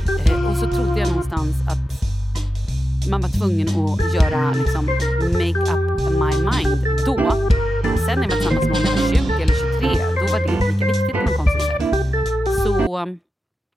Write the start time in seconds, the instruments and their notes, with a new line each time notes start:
0.05 tonewheel organ F1 G4, kick, open hi-hat
0.26 tonewheel organ F4, kick, ride
0.37 tonewheel organ C2
0.71 tonewheel organ C2, kick, open hi-hat
1.04 cross-stick, closed hi-hat
1.24 tonewheel organ C2
1.37 tonewheel organ C2, kick, open hi-hat
1.69 closed hi-hat
1.89 tonewheel organ C2, open hi-hat
2.02 tonewheel organ G1, kick, open hi-hat
2.35 cross-stick, closed hi-hat
2.55 open hi-hat
2.68 tonewheel organ C2, kick, open hi-hat
3.01 closed hi-hat
3.22 open hi-hat
3.34 tonewheel organ G2, kick, open hi-hat
3.66 tonewheel organ G2, cross-stick, closed hi-hat
3.87 open hi-hat
3.99 tonewheel organ F2 G#4 A4, kick, open hi-hat
4.20 tonewheel organ A#4, kick, ride
4.32 tonewheel organ C3
4.54 tonewheel organ A4, open hi-hat
4.66 tonewheel organ C2 A4, kick, open hi-hat
4.88 tonewheel organ C5
5.00 tonewheel organ A#4, cross-stick, closed hi-hat
5.20 tonewheel organ A4, open hi-hat
5.32 tonewheel organ F2 A4, kick, open hi-hat
5.55 tonewheel organ G4
5.65 closed hi-hat
5.97 tonewheel organ C2, kick, open hi-hat
6.31 cross-stick, closed hi-hat
6.51 snare, open hi-hat
6.64 tonewheel organ C2 G4, kick, open hi-hat
6.85 tonewheel organ A4
6.98 closed hi-hat
7.17 tonewheel organ C2 G4, hollow-body jazz guitar A#3 D4 E4
7.29 tonewheel organ G1, kick, open hi-hat
7.50 tonewheel organ A#4, kick, ride
7.84 hollow-body jazz guitar E3 A#3 D4 G4, tonewheel organ A4, open hi-hat
7.95 tonewheel organ E2, kick, open hi-hat
8.17 tonewheel organ G4
8.28 tonewheel organ G#1 A#4, snare
8.40 snare
8.50 tonewheel organ C5, high tom
8.61 tonewheel organ A1, high tom
8.73 snare
8.84 snare
8.95 hollow-body jazz guitar G3 C#4 F4, snare
9.15 kick, crash
9.28 tonewheel organ D2 A4, kick
9.48 tonewheel organ A#4, kick, ride
9.60 tonewheel organ C2
9.83 hollow-body jazz guitar D3 C4 F4 A4, tonewheel organ A4
9.93 tonewheel organ F2 A4, kick, open hi-hat
10.16 tonewheel organ C5
10.27 cross-stick, closed hi-hat
10.47 hollow-body jazz guitar G3 B3 F4 A4, open hi-hat
10.60 tonewheel organ G2 B4, kick, open hi-hat
10.82 tonewheel organ C5
10.93 closed hi-hat
11.13 tonewheel organ G2 B4, hollow-body jazz guitar G3 B3 F4 A4
11.26 tonewheel organ D2 B4, kick, open hi-hat
11.46 tonewheel organ D5, kick
11.59 cross-stick, closed hi-hat
11.78 tonewheel organ D2, hollow-body jazz guitar A#3 D4 E4, open hi-hat
11.92 tonewheel organ C2 G4, kick, open hi-hat
12.13 tonewheel organ A4
12.24 tonewheel organ A#1, closed hi-hat
12.45 tonewheel organ G4, open hi-hat
12.57 tonewheel organ G1, kick, open hi-hat
12.79 hollow-body jazz guitar A#3 D4 E4